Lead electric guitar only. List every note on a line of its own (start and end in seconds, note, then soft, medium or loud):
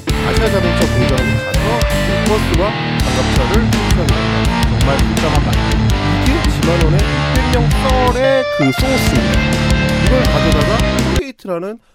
0.09 0.47 A4 medium
0.45 0.79 D5 loud
0.80 1.15 D5 loud
1.18 1.52 C5 medium
1.52 2.22 D5 medium
8.24 8.62 D5 medium
8.62 9.17 F5 medium
9.17 9.36 D5 medium
9.32 9.69 C5 medium
9.70 10.08 C5 medium
10.06 10.22 D5 medium
10.23 10.92 D#5 medium
11.16 11.19 C5 medium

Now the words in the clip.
아시아 자동차 공장으로 가서 그 버스와 장갑차를 탈취하게 된다. 정말 숫자만 많네요. 이게 지만원의 600명 썰의 그 소스입니다. 이걸 가져다가 톨게이트라는